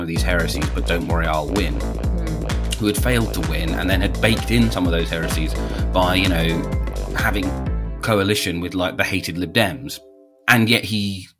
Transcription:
0.16 0.52 A1 loud
0.16 7.65 D4 medium
0.16 kick loud
0.16 closed hi-hat medium
0.31 7.66 C5 loud
0.31 7.66 E5 medium
0.31 closed hi-hat soft
0.39 7.66 G4 medium
0.39 cross-stick medium
0.39 closed hi-hat medium
0.39 open hi-hat loud
0.53 0.75 C2 loud
0.53 closed hi-hat soft
0.63 kick loud
0.63 snare loud
0.63 clap loud
0.63 closed hi-hat medium
0.77 0.99 A1 loud
0.77 closed hi-hat medium
0.86 closed hi-hat medium
0.86 open hi-hat medium
1.01 snare medium
1.01 closed hi-hat medium
1.10 kick loud
1.10 closed hi-hat medium
1.25 cross-stick medium
1.25 snare soft
1.25 closed hi-hat soft
1.33 closed hi-hat medium
1.33 open hi-hat loud
1.48 1.79 A1 loud
1.48 closed hi-hat soft
1.57 kick loud
1.57 snare loud
1.57 clap loud
1.57 closed hi-hat medium
1.71 closed hi-hat soft
1.80 1.92 A1 loud
1.80 cross-stick medium
1.80 closed hi-hat medium
1.80 open hi-hat loud
1.95 2.02 A1 medium
1.95 closed hi-hat soft
2.03 2.39 A1 loud
2.03 kick loud
2.03 closed hi-hat medium
2.18 closed hi-hat soft
2.27 cross-stick medium
2.27 closed hi-hat medium
2.27 open hi-hat loud
2.41 2.49 A1 loud
2.41 closed hi-hat soft
2.50 2.73 A1 loud
2.50 kick loud
2.50 snare loud
2.50 clap loud
2.50 closed hi-hat loud
2.50 closed hi-hat medium
2.65 clap soft
2.65 closed hi-hat medium
2.73 closed hi-hat medium
2.73 open hi-hat loud
2.88 closed hi-hat medium
2.97 3.33 A1 loud
2.97 kick loud
2.97 closed hi-hat medium
3.12 cross-stick medium
3.12 closed hi-hat soft
3.20 open hi-hat medium
3.20 open hi-hat loud
3.35 3.66 A1 medium
3.35 snare soft
3.35 closed hi-hat soft
3.44 kick loud
3.44 snare loud
3.44 clap loud
3.44 closed hi-hat medium
3.59 closed hi-hat soft
3.68 3.80 A1 loud
3.68 cross-stick medium
3.68 closed hi-hat medium
3.68 open hi-hat loud
3.82 3.90 C2 medium
3.82 closed hi-hat soft
3.91 4.27 A1 loud
3.91 7.62 C3 medium
3.91 7.62 E3 medium
3.91 7.62 A3 medium
3.91 7.62 E4 medium
3.91 kick loud
3.91 closed hi-hat medium
4.06 closed hi-hat soft
4.14 cross-stick medium
4.14 closed hi-hat medium
4.14 open hi-hat loud
4.29 4.50 C2 loud
4.29 4.37 C4 medium
4.29 4.37 E4 medium
4.29 4.37 A4 medium
4.29 closed hi-hat soft
4.38 4.47 G5 medium
4.38 kick loud
4.38 snare loud
4.38 clap loud
4.38 closed hi-hat medium
4.53 4.74 A1 loud
4.53 4.58 G5 medium
4.53 closed hi-hat medium
4.61 4.79 C4 loud
4.61 4.79 E4 medium
4.61 4.79 A4 loud
4.61 closed hi-hat medium
4.61 open hi-hat medium
4.76 snare soft
4.76 closed hi-hat medium
4.85 kick loud
4.85 closed hi-hat medium
4.99 5.07 C4 loud
4.99 5.07 E4 medium
4.99 5.07 A4 loud
4.99 cross-stick medium
4.99 snare soft
4.99 closed hi-hat soft
5.08 closed hi-hat medium
5.08 open hi-hat loud
5.23 5.54 A1 medium
5.23 5.30 C4 loud
5.23 5.30 E4 medium
5.23 5.30 A4 loud
5.23 5.39 E5 loud
5.23 closed hi-hat soft
5.31 kick loud
5.31 snare loud
5.31 clap loud
5.31 closed hi-hat medium
5.46 closed hi-hat soft
5.55 5.67 A1 loud
5.55 cross-stick medium
5.55 closed hi-hat medium
5.55 open hi-hat loud
5.70 5.77 A1 medium
5.70 closed hi-hat soft
5.78 6.14 A1 loud
5.78 kick loud
5.78 closed hi-hat medium
5.93 closed hi-hat soft
6.02 cross-stick medium
6.02 closed hi-hat medium
6.02 open hi-hat loud
6.17 6.24 A1 loud
6.17 6.24 C4 medium
6.17 6.24 E4 medium
6.17 6.24 B4 medium
6.17 closed hi-hat soft
6.25 6.48 A1 loud
6.25 kick loud
6.25 snare loud
6.25 clap loud
6.25 closed hi-hat medium
6.40 6.61 C5 medium
6.40 clap soft
6.40 closed hi-hat medium
6.49 6.85 G1 loud
6.49 6.66 C4 medium
6.49 6.67 E4 medium
6.49 6.67 A4 loud
6.49 closed hi-hat medium
6.49 open hi-hat loud
6.64 6.69 C5 medium
6.64 closed hi-hat soft
6.72 6.82 C5 medium
6.72 kick loud
6.72 closed hi-hat medium
6.87 7.18 G1 medium
6.87 cross-stick medium
6.87 closed hi-hat soft
6.95 open hi-hat medium
6.95 open hi-hat loud
7.10 snare soft
7.10 closed hi-hat soft
7.19 7.41 G1 loud
7.19 7.66 C5 medium
7.19 kick loud
7.19 snare loud
7.19 clap loud
7.19 closed hi-hat medium
7.34 closed hi-hat soft
7.42 7.65 C2 loud
7.42 cross-stick medium
7.42 closed hi-hat medium
7.42 open hi-hat loud
7.57 closed hi-hat soft
7.66 7.88 A1 loud
7.66 7.88 C3 medium
7.66 7.88 E3 medium
7.66 7.88 A3 medium
7.66 7.85 C4 medium
7.66 9.50 D4 medium
7.66 7.85 E4 medium
7.66 7.88 E4 medium
7.66 7.85 A4 medium
7.66 kick loud
7.75 9.50 G4 medium
7.82 9.50 C5 medium
7.88 9.50 E5 medium

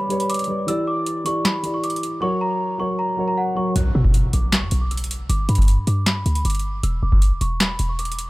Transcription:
0.00 0.09 G3 medium
0.00 0.10 G4 medium
0.00 0.11 B4 medium
0.00 0.12 C#5 medium
0.00 0.50 D5 loud
0.00 0.18 B5 medium
0.00 downlifter medium
0.09 0.35 G3 medium
0.09 0.35 G4 medium
0.09 0.36 B4 medium
0.09 0.36 C#5 medium
0.09 closed hi-hat medium
0.20 0.28 B5 medium
0.20 closed hi-hat medium
0.30 0.66 D6 medium
0.30 closed hi-hat medium
0.34 closed hi-hat medium
0.39 closed hi-hat medium
0.44 0.61 G3 medium
0.44 closed hi-hat soft
0.48 0.61 G4 medium
0.48 0.62 B4 medium
0.48 0.62 D5 medium
0.67 1.05 E3 loud
0.67 1.05 E4 medium
0.67 1.06 G4 medium
0.67 1.06 D5 loud
0.67 0.85 E6 loud
0.67 closed hi-hat medium
0.87 1.23 D6 medium
1.06 closed hi-hat medium
1.24 1.50 E3 medium
1.24 1.51 E4 medium
1.24 1.51 G4 medium
1.24 1.52 D5 medium
1.24 1.43 C#6 medium
1.24 closed hi-hat medium
1.45 1.72 B5 medium
1.45 snare loud
1.45 clap medium
1.45 closed hi-hat medium
1.63 2.01 E3 medium
1.63 2.02 E4 medium
1.63 2.02 G4 medium
1.63 2.03 D5 medium
1.63 closed hi-hat medium
1.74 1.82 C#6 medium
1.84 2.20 D6 medium
1.84 closed hi-hat medium
1.90 closed hi-hat medium
1.96 closed hi-hat medium
2.03 closed hi-hat medium
2.21 2.59 F#3 loud
2.21 2.59 F#4 medium
2.21 2.60 A#4 medium
2.21 2.60 C#5 loud
2.21 2.39 C#6 loud
2.41 2.77 A#5 medium
2.78 3.04 F#3 medium
2.78 3.05 F#4 medium
2.78 3.05 A#4 medium
2.78 3.06 C#5 medium
2.78 2.97 C#6 medium
2.99 3.26 A#5 medium
3.17 3.43 F#3 medium
3.17 3.43 F#4 medium
3.17 3.44 A#4 medium
3.17 3.44 C#5 medium
3.28 3.36 A#5 medium
3.38 3.55 F#5 medium
3.55 3.68 F#3 medium
3.55 3.69 F#4 medium
3.55 3.69 A#4 medium
3.55 3.70 C#5 medium
3.55 3.74 C#6 medium
3.76 3.94 B1 loud
3.76 3.93 F#6 loud
3.76 closed hi-hat medium
3.76 impact medium
3.95 4.32 B2 loud
3.95 4.31 E6 medium
4.05 kick loud
4.14 closed hi-hat medium
4.33 4.64 A#1 loud
4.33 4.51 D6 medium
4.33 closed hi-hat medium
4.52 4.80 C#6 medium
4.52 snare loud
4.52 clap medium
4.52 closed hi-hat medium
4.62 4.71 F#2 loud
4.71 5.27 B1 loud
4.71 closed hi-hat medium
4.81 4.90 D6 medium
4.91 5.27 E6 medium
4.91 closed hi-hat medium
4.97 closed hi-hat medium
5.04 closed hi-hat medium
5.11 closed hi-hat medium
5.29 5.48 G1 loud
5.29 5.47 D6 loud
5.29 closed hi-hat medium
5.49 5.86 G2 loud
5.49 5.85 B5 medium
5.49 closed hi-hat soft
5.49 open hi-hat medium
5.55 kick loud
5.55 closed hi-hat medium
5.62 closed hi-hat medium
5.68 closed hi-hat medium
5.87 6.24 G2 loud
5.87 6.05 D6 medium
5.87 closed hi-hat medium
6.06 6.34 B5 medium
6.06 snare loud
6.06 clap medium
6.06 closed hi-hat medium
6.26 6.44 D2 loud
6.26 closed hi-hat medium
6.35 6.44 B5 medium
6.35 closed hi-hat medium
6.45 6.82 G1 loud
6.45 6.81 D6 medium
6.45 closed hi-hat medium
6.50 closed hi-hat medium
6.55 closed hi-hat medium
6.59 closed hi-hat soft
6.83 7.02 E1 loud
6.83 7.01 E6 loud
6.83 closed hi-hat medium
7.03 7.40 E1 loud
7.03 7.39 D6 medium
7.12 kick loud
7.22 closed hi-hat medium
7.41 7.78 E1 loud
7.41 7.58 C#6 medium
7.41 closed hi-hat medium
7.60 7.87 B5 medium
7.60 snare loud
7.60 clap medium
7.60 closed hi-hat medium
7.79 8.30 E1 loud
7.79 closed hi-hat medium
7.89 7.98 C#6 medium
7.99 8.30 D6 medium
7.99 closed hi-hat medium
8.05 closed hi-hat medium
8.12 closed hi-hat medium
8.19 closed hi-hat medium

